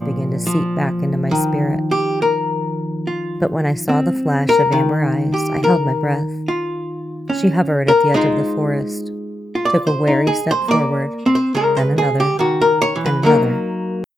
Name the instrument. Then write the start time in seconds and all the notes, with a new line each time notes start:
hollow-body jazz guitar
Already playing: A#2 F3 D4 F4 A#4
0.47 F3
1.31 D#3
1.91 G4
2.22 A#4
3.07 F4
3.89 C4
4.49 A#4
4.72 D#3
5.34 G4
5.64 A#4
6.48 F4
7.30 C#4
7.88 A#4
8.14 G#3 D#4 F4 C5
9.55 F4
9.65 D5
9.87 C5
10.07 D#4
10.27 G#4
10.51 C5
10.68 A#3 D5
11.26 C4
11.35 C5
11.55 C#3 G#3 A#4
11.77 B4
11.98 G#4
12.20 G4
12.39 D#3 F#4
12.61 A#4
12.82 C#5
12.96 E3
13.06 B4
13.23 F#3 A#3 D#4 A#4